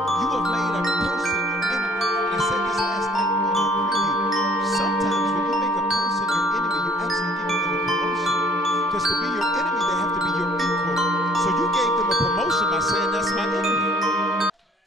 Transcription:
0.00 1.57 A#4 medium
0.08 1.61 F3 medium
0.08 1.61 D4 medium
0.08 1.62 D6 medium
0.45 0.86 F6 medium
0.84 1.25 F6 medium
0.84 1.61 A#6 medium
1.24 1.63 G6 medium
1.24 1.63 D7 medium
1.62 6.26 G3 medium
1.62 3.15 F4 medium
1.62 3.15 A4 medium
1.62 2.02 F6 medium
1.62 3.16 A6 medium
2.01 2.36 D6 medium
2.01 2.77 G6 medium
2.38 2.75 C6 medium
2.38 3.16 F6 medium
2.78 3.14 A5 medium
2.78 3.16 G6 medium
3.15 6.28 D4 medium
3.15 6.27 A#4 medium
3.15 3.17 A#5 medium
3.15 3.57 A#5 medium
3.55 3.96 C6 medium
3.55 3.94 D6 medium
3.92 4.34 D6 medium
3.92 4.71 G6 medium
4.32 4.75 C6 medium
4.32 5.91 A#6 medium
4.73 5.52 A#5 medium
4.73 5.89 G6 medium
5.12 5.90 D6 medium
5.53 6.31 A#5 medium
5.90 6.30 D6 medium
5.90 6.31 G6 medium
6.29 9.38 F3 medium
6.29 12.46 D4 medium
6.29 9.38 A4 medium
6.29 7.48 D6 medium
6.29 6.70 F6 medium
6.71 8.25 F6 medium
7.10 7.87 A6 medium
7.49 7.84 D6 medium
7.49 9.04 D7 medium
7.88 8.27 C6 medium
7.88 9.42 A6 medium
8.26 8.64 D6 medium
8.26 9.03 F6 medium
8.65 9.42 D6 medium
9.04 9.41 F6 medium
9.04 9.44 G6 medium
9.41 12.48 F3 medium
9.41 14.50 A#4 medium
9.41 10.96 A#5 medium
9.41 10.16 F6 medium
9.81 10.59 D6 medium
10.21 10.95 F6 medium
10.60 10.98 D6 medium
10.60 12.13 A#6 medium
10.96 11.37 C6 medium
10.96 12.49 F6 medium
11.35 11.73 A#5 medium
11.35 11.72 D6 medium
11.73 12.50 A#5 medium
11.73 12.09 D6 medium
12.11 12.50 D6 medium
12.11 12.51 G6 medium
12.50 14.50 G3 medium
12.50 14.50 D#4 medium
12.50 13.63 D#6 medium
12.50 13.22 F6 medium
12.88 14.39 G6 medium
13.27 14.00 A#6 medium
13.64 14.00 D#6 medium
13.64 14.50 D#7 medium
14.02 14.42 C6 medium
14.02 14.50 A#6 medium
14.40 14.50 D#6 medium
14.40 14.50 G6 medium

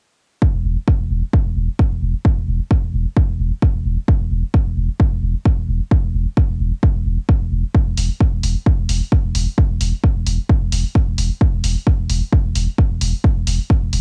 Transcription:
0.42 kick loud
0.54 0.64 E1 medium
0.65 0.76 E1 loud
0.88 kick loud
0.99 1.10 E1 medium
1.10 1.22 E1 loud
1.33 kick loud
1.45 1.56 E1 medium
1.56 1.68 E1 medium
1.79 kick loud
1.91 2.02 E1 medium
2.02 2.14 E1 loud
2.25 kick loud
2.37 2.47 E1 medium
2.48 2.60 E1 loud
2.71 kick loud
2.83 2.93 E1 medium
2.94 3.05 E1 loud
3.17 kick loud
3.29 3.39 E1 medium
3.40 3.51 E1 medium
3.62 kick loud
3.74 3.85 E1 medium
3.85 3.97 E1 medium
4.08 kick loud
4.20 4.30 E1 medium
4.31 4.43 E1 loud
4.54 kick loud
4.66 4.76 E1 medium
4.77 4.89 E1 loud
5.00 kick loud
5.12 5.22 E1 medium
5.23 5.34 E1 loud
5.46 kick loud
5.57 5.68 E1 medium
5.68 5.80 E1 medium
5.91 kick loud
6.03 6.14 E1 medium
6.14 6.26 E1 medium
6.37 kick loud
6.49 6.59 E1 medium
6.60 6.72 E1 loud
6.83 kick loud
6.95 7.05 E1 medium
7.06 7.18 E1 loud
7.29 kick loud
7.41 7.51 E1 medium
7.52 7.63 E1 loud
7.75 kick loud
7.87 7.97 E1 medium
7.97 8.09 E1 loud
7.97 open hi-hat loud
8.20 kick loud
8.32 8.43 E1 medium
8.43 8.55 E1 loud
8.43 open hi-hat loud
8.66 kick loud
8.78 8.89 E1 medium
8.89 9.01 E1 loud
8.89 open hi-hat loud
9.12 kick loud
9.24 9.34 E1 medium
9.35 9.47 E1 loud
9.35 open hi-hat loud
9.58 kick loud
9.70 9.80 E1 medium
9.81 9.92 E1 loud
9.81 open hi-hat loud
10.04 kick loud
10.15 10.26 E1 medium
10.26 10.38 E1 loud
10.26 open hi-hat loud
10.49 kick loud
10.61 10.72 E1 medium
10.72 10.84 E1 medium
10.72 open hi-hat loud
10.95 kick loud
11.07 11.17 E1 medium
11.18 11.30 E1 medium
11.18 open hi-hat loud
11.41 kick loud
11.53 11.63 E1 medium
11.64 11.76 E1 loud
11.64 open hi-hat loud
11.87 kick loud
11.99 12.09 E1 medium
12.10 12.21 E1 loud
12.10 open hi-hat loud
12.33 kick loud
12.45 12.55 E1 medium
12.55 12.67 E1 loud
12.55 open hi-hat loud
12.78 kick loud
12.90 13.01 E1 medium
13.01 13.13 E1 loud
13.01 open hi-hat loud
13.24 kick loud
13.36 13.46 E1 medium
13.47 13.59 E1 loud
13.47 open hi-hat loud
13.70 kick loud
13.82 13.92 E1 medium
13.93 14.00 E1 loud
13.93 open hi-hat loud

